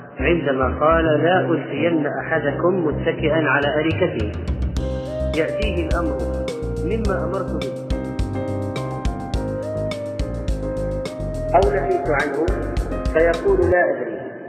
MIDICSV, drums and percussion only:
0, 0, Header, 1, 2, 480
1, 0, Start_track
1, 0, Key_signature, -3, "minor"
1, 0, Tempo, 571429
1, 164, Time_signature, 4, 2, 24, 8
1, 11526, End_track
2, 0, Start_track
2, 0, Title_t, "Drums"
2, 3044, Note_on_c, 9, 48, 49
2, 3128, Note_off_c, 9, 48, 0
2, 3281, Note_on_c, 9, 47, 64
2, 3365, Note_off_c, 9, 47, 0
2, 3525, Note_on_c, 9, 45, 74
2, 3609, Note_off_c, 9, 45, 0
2, 3642, Note_on_c, 9, 45, 70
2, 3726, Note_off_c, 9, 45, 0
2, 3760, Note_on_c, 9, 43, 95
2, 3844, Note_off_c, 9, 43, 0
2, 3882, Note_on_c, 9, 43, 81
2, 3966, Note_off_c, 9, 43, 0
2, 4002, Note_on_c, 9, 49, 81
2, 4003, Note_on_c, 9, 36, 112
2, 4086, Note_off_c, 9, 49, 0
2, 4087, Note_off_c, 9, 36, 0
2, 4122, Note_on_c, 9, 42, 42
2, 4206, Note_off_c, 9, 42, 0
2, 4243, Note_on_c, 9, 42, 77
2, 4327, Note_off_c, 9, 42, 0
2, 4366, Note_on_c, 9, 42, 50
2, 4450, Note_off_c, 9, 42, 0
2, 4482, Note_on_c, 9, 37, 97
2, 4483, Note_on_c, 9, 42, 85
2, 4566, Note_off_c, 9, 37, 0
2, 4567, Note_off_c, 9, 42, 0
2, 4604, Note_on_c, 9, 42, 52
2, 4688, Note_off_c, 9, 42, 0
2, 4723, Note_on_c, 9, 36, 81
2, 4724, Note_on_c, 9, 42, 67
2, 4807, Note_off_c, 9, 36, 0
2, 4808, Note_off_c, 9, 42, 0
2, 4844, Note_on_c, 9, 42, 51
2, 4928, Note_off_c, 9, 42, 0
2, 4964, Note_on_c, 9, 36, 83
2, 4966, Note_on_c, 9, 42, 87
2, 5048, Note_off_c, 9, 36, 0
2, 5050, Note_off_c, 9, 42, 0
2, 5085, Note_on_c, 9, 42, 47
2, 5169, Note_off_c, 9, 42, 0
2, 5201, Note_on_c, 9, 42, 80
2, 5285, Note_off_c, 9, 42, 0
2, 5321, Note_on_c, 9, 42, 48
2, 5405, Note_off_c, 9, 42, 0
2, 5443, Note_on_c, 9, 37, 95
2, 5445, Note_on_c, 9, 42, 86
2, 5527, Note_off_c, 9, 37, 0
2, 5529, Note_off_c, 9, 42, 0
2, 5563, Note_on_c, 9, 42, 46
2, 5647, Note_off_c, 9, 42, 0
2, 5680, Note_on_c, 9, 42, 61
2, 5764, Note_off_c, 9, 42, 0
2, 5803, Note_on_c, 9, 42, 44
2, 5887, Note_off_c, 9, 42, 0
2, 5921, Note_on_c, 9, 42, 96
2, 5922, Note_on_c, 9, 36, 105
2, 6005, Note_off_c, 9, 42, 0
2, 6006, Note_off_c, 9, 36, 0
2, 6040, Note_on_c, 9, 42, 42
2, 6124, Note_off_c, 9, 42, 0
2, 6162, Note_on_c, 9, 42, 77
2, 6246, Note_off_c, 9, 42, 0
2, 6280, Note_on_c, 9, 42, 46
2, 6364, Note_off_c, 9, 42, 0
2, 6397, Note_on_c, 9, 37, 104
2, 6398, Note_on_c, 9, 42, 86
2, 6481, Note_off_c, 9, 37, 0
2, 6482, Note_off_c, 9, 42, 0
2, 6517, Note_on_c, 9, 42, 55
2, 6601, Note_off_c, 9, 42, 0
2, 6637, Note_on_c, 9, 42, 61
2, 6639, Note_on_c, 9, 36, 81
2, 6721, Note_off_c, 9, 42, 0
2, 6723, Note_off_c, 9, 36, 0
2, 6756, Note_on_c, 9, 42, 53
2, 6840, Note_off_c, 9, 42, 0
2, 6880, Note_on_c, 9, 36, 85
2, 6880, Note_on_c, 9, 42, 86
2, 6964, Note_off_c, 9, 36, 0
2, 6964, Note_off_c, 9, 42, 0
2, 6998, Note_on_c, 9, 42, 46
2, 7082, Note_off_c, 9, 42, 0
2, 7119, Note_on_c, 9, 42, 74
2, 7203, Note_off_c, 9, 42, 0
2, 7240, Note_on_c, 9, 42, 50
2, 7324, Note_off_c, 9, 42, 0
2, 7358, Note_on_c, 9, 37, 99
2, 7359, Note_on_c, 9, 42, 83
2, 7442, Note_off_c, 9, 37, 0
2, 7443, Note_off_c, 9, 42, 0
2, 7480, Note_on_c, 9, 42, 47
2, 7564, Note_off_c, 9, 42, 0
2, 7603, Note_on_c, 9, 36, 93
2, 7603, Note_on_c, 9, 42, 59
2, 7687, Note_off_c, 9, 36, 0
2, 7687, Note_off_c, 9, 42, 0
2, 7725, Note_on_c, 9, 42, 48
2, 7809, Note_off_c, 9, 42, 0
2, 7843, Note_on_c, 9, 36, 109
2, 7843, Note_on_c, 9, 42, 93
2, 7927, Note_off_c, 9, 36, 0
2, 7927, Note_off_c, 9, 42, 0
2, 7960, Note_on_c, 9, 42, 44
2, 8044, Note_off_c, 9, 42, 0
2, 8084, Note_on_c, 9, 42, 76
2, 8168, Note_off_c, 9, 42, 0
2, 8205, Note_on_c, 9, 42, 49
2, 8289, Note_off_c, 9, 42, 0
2, 8328, Note_on_c, 9, 37, 105
2, 8329, Note_on_c, 9, 42, 91
2, 8412, Note_off_c, 9, 37, 0
2, 8413, Note_off_c, 9, 42, 0
2, 8446, Note_on_c, 9, 42, 54
2, 8530, Note_off_c, 9, 42, 0
2, 8563, Note_on_c, 9, 36, 87
2, 8564, Note_on_c, 9, 42, 62
2, 8647, Note_off_c, 9, 36, 0
2, 8648, Note_off_c, 9, 42, 0
2, 8685, Note_on_c, 9, 42, 50
2, 8769, Note_off_c, 9, 42, 0
2, 8804, Note_on_c, 9, 36, 87
2, 8806, Note_on_c, 9, 42, 86
2, 8888, Note_off_c, 9, 36, 0
2, 8890, Note_off_c, 9, 42, 0
2, 8924, Note_on_c, 9, 42, 47
2, 9008, Note_off_c, 9, 42, 0
2, 9042, Note_on_c, 9, 42, 74
2, 9126, Note_off_c, 9, 42, 0
2, 9164, Note_on_c, 9, 42, 50
2, 9248, Note_off_c, 9, 42, 0
2, 9286, Note_on_c, 9, 37, 97
2, 9287, Note_on_c, 9, 42, 84
2, 9370, Note_off_c, 9, 37, 0
2, 9371, Note_off_c, 9, 42, 0
2, 9406, Note_on_c, 9, 42, 50
2, 9490, Note_off_c, 9, 42, 0
2, 9526, Note_on_c, 9, 42, 62
2, 9610, Note_off_c, 9, 42, 0
2, 9647, Note_on_c, 9, 42, 46
2, 9731, Note_off_c, 9, 42, 0
2, 9765, Note_on_c, 9, 36, 106
2, 9767, Note_on_c, 9, 42, 95
2, 9849, Note_off_c, 9, 36, 0
2, 9851, Note_off_c, 9, 42, 0
2, 9885, Note_on_c, 9, 42, 42
2, 9969, Note_off_c, 9, 42, 0
2, 10004, Note_on_c, 9, 42, 77
2, 10088, Note_off_c, 9, 42, 0
2, 10124, Note_on_c, 9, 42, 51
2, 10208, Note_off_c, 9, 42, 0
2, 10246, Note_on_c, 9, 37, 104
2, 10247, Note_on_c, 9, 42, 92
2, 10330, Note_off_c, 9, 37, 0
2, 10331, Note_off_c, 9, 42, 0
2, 10362, Note_on_c, 9, 42, 54
2, 10446, Note_off_c, 9, 42, 0
2, 10483, Note_on_c, 9, 36, 83
2, 10483, Note_on_c, 9, 42, 65
2, 10567, Note_off_c, 9, 36, 0
2, 10567, Note_off_c, 9, 42, 0
2, 10602, Note_on_c, 9, 42, 53
2, 10686, Note_off_c, 9, 42, 0
2, 10725, Note_on_c, 9, 36, 81
2, 10727, Note_on_c, 9, 42, 87
2, 10809, Note_off_c, 9, 36, 0
2, 10811, Note_off_c, 9, 42, 0
2, 10846, Note_on_c, 9, 42, 46
2, 10930, Note_off_c, 9, 42, 0
2, 10963, Note_on_c, 9, 42, 75
2, 10966, Note_on_c, 9, 36, 75
2, 11047, Note_off_c, 9, 42, 0
2, 11050, Note_off_c, 9, 36, 0
2, 11084, Note_on_c, 9, 42, 48
2, 11168, Note_off_c, 9, 42, 0
2, 11202, Note_on_c, 9, 37, 96
2, 11204, Note_on_c, 9, 42, 81
2, 11286, Note_off_c, 9, 37, 0
2, 11288, Note_off_c, 9, 42, 0
2, 11321, Note_on_c, 9, 42, 46
2, 11405, Note_off_c, 9, 42, 0
2, 11441, Note_on_c, 9, 42, 61
2, 11525, Note_off_c, 9, 42, 0
2, 11526, End_track
0, 0, End_of_file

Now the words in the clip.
عندما قال لا ألفين أحدكم متكئا على أريكته يأتيه الأمر مما أمرت به. أو نهيت عنه فيقول لا أدري